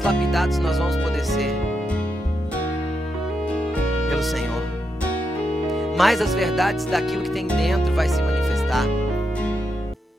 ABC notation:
X:1
M:4/4
L:1/16
Q:"Swing" 1/4=96
K:Db
V:1 name="Viola"
F4 B4 A6 z2 | E4 G A3 B6 z2 | z2 A4 B2 G4 G3 z | F4 B4 A2 F4 z2 |]
V:2 name="Upright piano"
F4 E4 D2 E4 z2 | G4 E4 D2 E4 z2 | G4 E4 D2 E4 z2 | F4 E4 D2 E4 z2 |]
V:3 name="Steel-string acoustic guitar"
[D,F,A,DF]6 [A,DF]2 [F,A,DF]4 [F,A,DF]4 | [E,B,EG]6 [B,EG]2 [E,B,EG]4 [E,B,EG]4 | [E,B,EG]6 [B,EG]2 [E,B,EG]4 [E,B,EG]4 | [D,F,A,DF]6 [A,DF]2 [F,A,DF]4 [F,A,DF]4 |]
V:4 name="Upright bass" clef=bass
D,,8 A,,,2 A,,2 F,,2 E,,2 | E,,8 B,,,8 | E,,8 B,,,8 | D,,8 A,,,8 |]